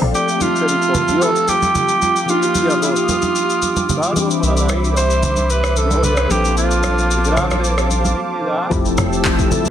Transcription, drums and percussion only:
0.15 shaker
0.28 shaker
0.41 high conga, shaker
0.56 shaker
0.68 shaker
0.82 shaker
0.95 high conga, low conga, shaker
1.08 high conga, shaker
1.22 shaker
1.36 shaker
1.48 high conga, shaker
1.62 high conga, shaker
1.75 high conga, low conga, shaker
1.88 shaker
2.02 high conga, shaker
2.16 shaker
2.29 shaker
2.42 shaker
2.55 high conga, shaker
2.70 shaker
2.82 shaker
2.96 shaker
3.09 high conga, shaker
3.22 high conga, shaker
3.36 shaker
3.50 shaker
3.62 high conga, shaker
3.76 high conga, shaker
3.89 high conga, low conga, shaker
4.03 shaker
4.16 high conga, shaker
4.31 shaker
4.43 shaker
4.57 shaker
4.69 cross-stick, high conga, shaker
4.84 shaker
4.97 shaker
5.10 shaker
5.23 high conga, low conga, shaker
5.36 high conga, shaker
5.50 shaker
5.64 cross-stick, shaker
5.76 high conga, shaker
5.90 high conga, shaker
6.03 high conga, low conga, shaker
6.17 cross-stick, shaker
6.30 high conga, shaker
6.45 shaker
6.57 shaker
6.71 shaker
6.83 cross-stick, high conga, shaker
6.98 shaker
7.11 shaker
7.25 shaker
7.37 cross-stick, high conga, low conga, shaker
7.50 cross-stick, high conga, shaker
7.64 shaker
7.78 cross-stick, shaker
7.91 high conga, shaker
8.05 high conga, shaker
8.71 kick, shaker
8.85 shaker
8.97 cross-stick, high conga, shaker
9.13 shaker
9.25 kick, clap, shaker
9.39 kick, shaker
9.51 high conga, low conga, shaker
9.65 shaker

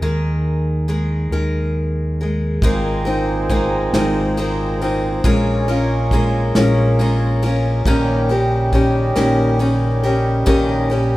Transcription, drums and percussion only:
2.62 kick, ride
3.06 ride
3.50 kick, ride
3.94 snare, ride
4.37 ride
4.81 ride
5.24 kick, ride
5.68 ride
6.11 kick, ride
6.55 snare, ride
6.99 ride
7.42 ride
7.85 kick, ride
8.29 ride
8.72 kick, ride
9.16 snare, ride
9.60 ride
10.03 ride
10.46 kick, ride
10.91 ride

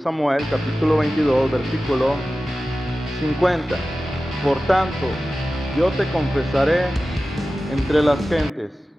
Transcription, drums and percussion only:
6.96 kick, crash
7.17 kick, open hi-hat
7.37 snare, open hi-hat
7.58 open hi-hat
7.78 kick, open hi-hat
7.99 open hi-hat
8.19 snare, open hi-hat
8.40 kick, open hi-hat

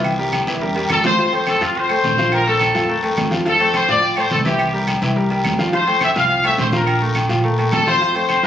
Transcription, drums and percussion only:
0.04 high conga, low agogo, long guiro, claves
0.19 high conga
0.33 high conga, low timbale, low agogo, short guiro, claves
0.47 high conga, low agogo, short guiro
0.61 high conga, high timbale, long guiro
0.75 high conga, low agogo
0.89 high conga, low timbale, low agogo, short guiro, claves
1.04 high conga, low timbale, short guiro
1.18 high conga, low agogo, long guiro
1.33 high conga, low agogo
1.47 high conga, low timbale, low agogo, short guiro, claves
1.61 high conga, short guiro
1.75 high conga, low agogo, long guiro
1.89 high conga, low agogo, claves
2.04 high conga, low timbale, short guiro
2.18 high conga, short guiro
2.32 high conga, low agogo, long guiro, claves
2.47 high conga
2.60 high conga, low timbale, low agogo, short guiro, claves
2.75 high conga, low agogo, short guiro
2.89 high conga, long guiro
3.03 high conga, low agogo
3.17 high conga, low timbale, low agogo, short guiro, claves
3.31 high conga, short guiro
3.45 high conga, low agogo, long guiro
3.60 high conga, low agogo
3.74 high conga, low timbale, low agogo, short guiro, claves
3.88 high conga, short guiro
4.02 high conga, low agogo, long guiro
4.17 high conga, low agogo, claves
4.31 high conga, low timbale, short guiro
4.45 high conga, short guiro
4.59 high conga, low agogo, long guiro, claves
4.74 high conga
4.87 high conga, low timbale, low agogo, short guiro, claves
5.02 high conga, low agogo, short guiro
5.16 high conga, long guiro
5.30 high conga, low agogo
5.44 high conga, low timbale, low agogo, short guiro, claves
5.58 high conga, short guiro
5.73 high conga, low agogo, long guiro
5.87 high conga, low agogo
6.01 high conga, low timbale, low agogo, short guiro, claves
6.16 high conga, short guiro
6.29 high conga, low agogo, long guiro
6.44 high conga, low agogo, claves
6.58 high conga, low timbale, short guiro
6.72 high conga, short guiro
6.86 high conga, low agogo, long guiro, claves
7.01 high conga
7.15 high conga, low timbale, low agogo, short guiro, claves
7.29 high conga, low agogo, short guiro
7.44 high conga, long guiro
7.58 high conga, low agogo
7.72 high conga, low timbale, low agogo, short guiro, claves
7.86 high conga, short guiro
8.01 high conga, low agogo, long guiro
8.15 high conga, low agogo
8.29 high conga, low timbale, low agogo, short guiro, claves
8.43 high conga, short guiro

